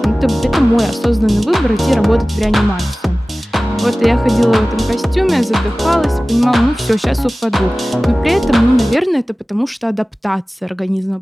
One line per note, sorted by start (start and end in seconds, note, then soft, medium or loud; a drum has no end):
0.03 0.39 D#2 loud
0.03 1.76 F#3 medium
0.03 1.76 A#3 medium
0.03 1.77 C#4 medium
0.03 1.77 D#4 medium
0.03 1.77 A#4 loud
0.03 kick loud
0.03 closed hi-hat medium
0.29 open hi-hat loud
0.43 0.52 D#1 medium
0.43 closed hi-hat medium
0.54 0.65 A#2 medium
0.54 kick loud
0.54 clap loud
0.54 closed hi-hat medium
0.79 0.90 C#2 medium
0.79 open hi-hat loud
0.93 closed hi-hat medium
1.04 kick loud
1.04 closed hi-hat medium
1.29 1.41 A#1 loud
1.29 open hi-hat loud
1.43 closed hi-hat medium
1.54 kick loud
1.54 clap loud
1.54 closed hi-hat medium
1.79 2.00 D#2 medium
1.79 2.01 F#3 medium
1.79 2.01 A#3 medium
1.79 2.02 C#4 medium
1.79 2.02 D#4 medium
1.79 2.02 A#4 medium
1.79 open hi-hat loud
1.93 closed hi-hat medium
2.04 2.39 D#2 medium
2.04 2.20 F#3 medium
2.04 2.20 A#3 medium
2.04 2.20 C#4 medium
2.04 2.20 D#4 medium
2.04 2.20 A#4 loud
2.04 kick loud
2.04 closed hi-hat medium
2.29 open hi-hat loud
2.43 2.52 D#1 medium
2.43 closed hi-hat medium
2.54 2.66 A#2 medium
2.54 kick loud
2.54 clap loud
2.54 closed hi-hat medium
2.79 2.91 C#2 medium
2.79 open hi-hat loud
2.93 closed hi-hat medium
3.04 kick loud
3.04 closed hi-hat soft
3.18 3.27 D#2 soft
3.29 3.40 D#2 medium
3.29 open hi-hat loud
3.42 3.52 G#2 soft
3.42 closed hi-hat medium
3.54 3.89 G#2 medium
3.54 4.01 F#3 medium
3.54 4.01 A#3 medium
3.54 4.01 C#4 medium
3.54 4.01 D#4 medium
3.54 4.02 A#4 loud
3.54 kick loud
3.54 clap loud
3.54 closed hi-hat soft
3.79 open hi-hat loud
3.93 closed hi-hat medium
4.03 4.39 B1 medium
4.03 5.76 F#3 loud
4.03 5.76 B3 medium
4.03 5.76 C#4 medium
4.03 5.77 D#4 medium
4.03 5.77 A#4 loud
4.03 kick loud
4.03 closed hi-hat soft
4.29 open hi-hat loud
4.43 4.52 B2 medium
4.43 closed hi-hat medium
4.54 4.66 G#2 medium
4.54 kick loud
4.54 clap loud
4.54 closed hi-hat medium
4.79 4.90 F#1 medium
4.79 open hi-hat loud
4.93 closed hi-hat medium
5.04 kick loud
5.04 closed hi-hat soft
5.29 5.40 F#2 loud
5.29 open hi-hat loud
5.43 closed hi-hat medium
5.54 kick loud
5.54 clap loud
5.54 closed hi-hat soft
5.78 6.00 C#2 medium
5.78 6.01 G#3 medium
5.78 6.01 B3 medium
5.78 6.01 C#4 medium
5.78 6.01 F4 medium
5.78 6.02 B4 medium
5.78 open hi-hat loud
5.93 closed hi-hat medium
6.04 6.39 C#2 loud
6.04 6.20 G#3 medium
6.04 6.20 B3 medium
6.04 6.20 C#4 medium
6.04 6.20 F4 medium
6.04 6.20 B4 medium
6.04 kick loud
6.04 closed hi-hat soft
6.29 open hi-hat loud
6.43 6.52 C#3 medium
6.43 closed hi-hat medium
6.54 6.65 A#2 loud
6.54 kick loud
6.54 clap loud
6.54 closed hi-hat soft
6.79 6.90 B1 medium
6.79 open hi-hat loud
6.93 closed hi-hat medium
7.04 7.15 B1 medium
7.04 kick loud
7.04 closed hi-hat soft
7.18 7.27 C#3 loud
7.29 open hi-hat loud
7.43 closed hi-hat medium
7.53 8.01 G#3 medium
7.53 8.01 B3 medium
7.53 8.01 C#4 medium
7.53 8.01 F4 medium
7.53 8.02 B4 loud
7.53 kick loud
7.53 clap loud
7.53 closed hi-hat soft
7.79 7.90 B2 soft
7.79 open hi-hat loud
7.92 8.02 B2 medium
7.92 closed hi-hat medium
8.03 8.39 D#2 medium
8.03 8.96 F#3 medium
8.03 8.96 A#3 medium
8.03 8.96 C#4 medium
8.03 8.96 D#4 medium
8.03 8.96 A#4 loud
8.03 kick loud
8.03 closed hi-hat soft
8.29 open hi-hat loud
8.43 8.52 D#1 medium
8.43 closed hi-hat medium
8.54 8.65 A#2 loud
8.54 kick loud
8.54 clap loud
8.54 closed hi-hat soft
8.79 8.90 C#2 medium
8.79 open hi-hat loud
8.93 closed hi-hat medium